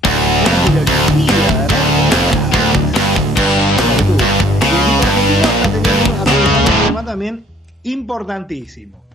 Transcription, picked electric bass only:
X:1
M:4/4
L:1/8
Q:1/4=145
K:Gm
V:1 name="Picked electric bass" clef=bass
D,,,2 F,,, D,,, D,,, D,,, G,,, D,,, | D,,,2 F,,, D,,, D,,, D,,, G,,, D,,, | G,,,2 B,,, G,,, G,,, G,,, _D,,2 | G,,,2 B,,, G,,, G,,, G,,, _D,,2 |
D,,, z6 z |]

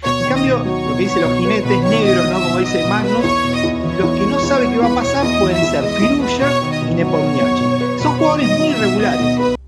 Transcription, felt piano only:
X:1
M:4/4
L:1/8
Q:1/4=151
K:B
V:1 name="Felt piano" clef=bass
B,, D, B,, F, B,, B, B,, B | B,, D, B,, F, B,, B, B,, B | E,, B,, E,, E, E,, G, E,, B, | E,, B,, E,, E, E,, G, E,, B, |
B,, D, B,, F, B,, B, B,, B | B,, D, B,, F, B,, B, B,, B |]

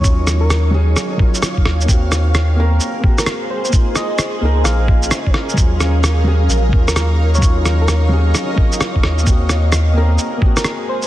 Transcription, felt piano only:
X:1
M:4/4
L:1/8
Q:"Swing 16ths" 1/4=130
K:Ebdor
V:1 name="Felt piano"
[G,DF]3 [G,DA]2 [G,DF] z2 | [B,CG]3 [B,CB]2 [B,CG]3 | [B,EF]3 [B,EB]2 [B,EF] z2 | [G,DF]3 [G,DA]2 [G,DF]3 |
[G,DF]3 [G,DA]2 [G,DF] z2 | [B,CG]3 [B,CB]2 [B,CG]3 |]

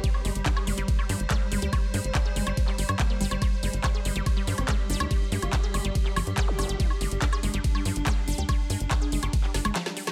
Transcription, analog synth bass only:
X:1
M:4/4
L:1/16
Q:1/4=142
K:Cm
V:1 name="Analog synth bass" clef=bass
z2 G,,, G,,, z2 G,,, G,,, z2 G,, G,,, z2 G,,, D,, | z2 G,, G,,, z2 G,,, G,,, z2 G,,, G,, z2 G,,, G,,, | z2 G,,, G,,, z2 G,,, G,,, z2 G,, G,,, z2 G,,, D,, | z2 G,, G,,, z2 G,,, G,,, z2 G,,, G,, z2 G,,, G,,, |
z2 G,,, G,,, z2 G,,, G,,, z2 G,, G,,, z2 G,,, D,, | z2 G,, G,,, z2 G,,, G,,, z2 G,,, G,,, z4 |]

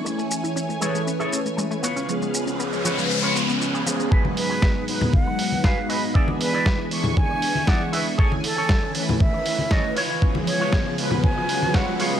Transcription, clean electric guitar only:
X:1
M:4/4
L:1/16
Q:1/4=118
K:C#mix
V:1 name="Clean electric guitar"
z6 [G=Ac]2 z [GAc] z4 [EBc]2 | z6 [EBc]2 z [EBc] z6 | [FGB] z2 [FGB] z8 [FGB] z [FGB] z | [=EG=d] z2 [EGd] z8 [EGd] z [EGB] z |
[G=Ac] z2 [GAc] z8 [GAc] z [EBc]2- | [EBc] z2 [EBc] z8 [EBc] z [EBc] z |]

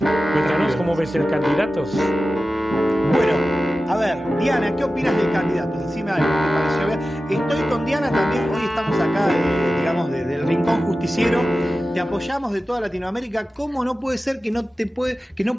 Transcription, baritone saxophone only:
X:1
M:4/4
L:1/16
Q:"Swing 16ths" 1/4=78
K:Dphr
V:1 name="Baritone saxophone" clef=bass
E,,4 z3 C,, z2 D,,2 A,,4 | D,,4 z3 C,, z2 D,,3 z3 | E,,4 z3 D,, z2 E,, B,, A,2 A,,2 | D,,4 z3 C,, z2 D,,3 z3 |]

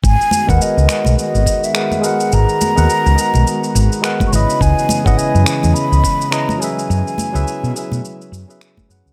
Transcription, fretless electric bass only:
X:1
M:4/4
L:1/16
Q:"Swing 16ths" 1/4=105
K:G#m
V:1 name="Fretless electric bass" clef=bass
G,,, z2 D,, z C,, z B,,, z G,,, z6 | G,,, z2 D,, z C,, z B,,, z2 G,,, z3 G,,, z | C,, z2 G,,, z F,, z E,, z C,, z6 | F,, z2 C,, z B,, z B,, z2 F,, z3 F,, C,, |]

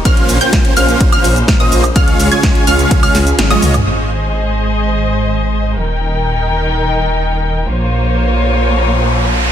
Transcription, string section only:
X:1
M:4/4
L:1/8
Q:1/4=126
K:Ab
V:1 name="String section"
[D,B,c]8 | [D,DFA]8 | [A,Ace]8 | [E,EBg]8 |
[B,Fcd]8 |]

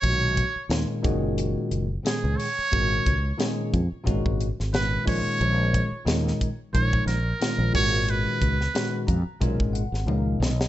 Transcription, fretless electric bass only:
X:1
M:4/4
L:1/16
Q:"Swing 16ths" 1/4=90
K:G#dor
V:1 name="Fretless electric bass" clef=bass
B,,,3 z D,, z F,,,4 F,,,2 z C,, z2 | G,,,2 C,,2 z2 E,, z G,,, G,,,2 G,,,3 A,,, z | A,,,3 z D,,2 z2 A,,,2 A,,,2 z A,,, G,,,2- | G,,,2 C,,2 z2 E,, z B,,, G,,,2 G,,, C,,2 B,,,2 |]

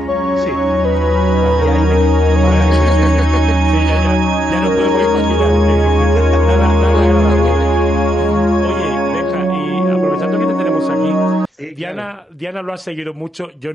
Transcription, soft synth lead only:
X:1
M:3/4
L:1/8
Q:1/4=79
K:Ebm
V:1 name="Soft synth lead"
d2 c2 B2 | d3 z3 | B2 A2 B2 | A4- A z |
z6 |]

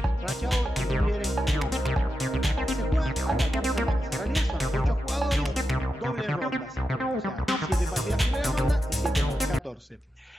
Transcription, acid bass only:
X:1
M:4/4
L:1/16
Q:"Swing 16ths" 1/4=125
K:Cm
V:1 name="Acid bass" clef=bass
z2 C, z3 C, C, E, z3 D, C, C C, | C,, z C, C, D, C C z C,, C, C,, C, E, C C B, | z2 C, z3 C, C, E, z3 D, C, C C, | C,, z C, C, D, C C z C,, C, C G, G, C,, C E, |
z2 C, z3 C, C, E, z3 D, C, C C, |]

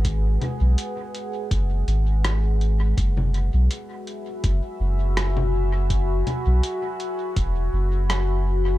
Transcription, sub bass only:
X:1
M:4/4
L:1/16
Q:"Swing 16ths" 1/4=82
K:G#m
V:1 name="Sub bass" clef=bass
G,,,2 z B,,, z4 F,,,2 G,,,6 | F,,,3 B,,, z4 F,,, z F,,,6- | F,,,2 z B,,, z4 E,,,2 F,,,6 |]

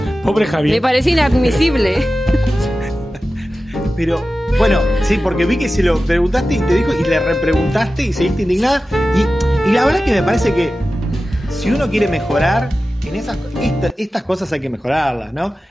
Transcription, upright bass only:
X:1
M:4/4
L:1/8
Q:"Swing" 1/4=190
K:Cdor
V:1 name="Upright bass" clef=bass
E,,4 G,,2 C,,2 | [K:Cphr] B,,,3 F,, F,,,2 A,,,2 | B,,,3 z F,,,4 | B,,,4 F,,,4 |
B,,,4 F,,,4 | C,,3 _C,, G,,,3 G,, | C,,3 z G,,,4 | C,,3 D,, G,,,2 B,,,2 |
F,,,2 B,,,2 G,,,3 _G,,, | [K:Gm] G,,,2 B,,,2 A,,,2 C,,2 | B,,,2 G,,,2 A,,,2 C,,2 |]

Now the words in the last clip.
Pobre Javier. me parece inadmisible. Pero, bueno, sí, porque vi que se lo preguntaste y te dijo, y le repreguntaste y seguiste indignada. Y, y la verdad que me parece que si uno quiere mejorar, en esas esta- estas cosas hay que mejorarlas, ¿no?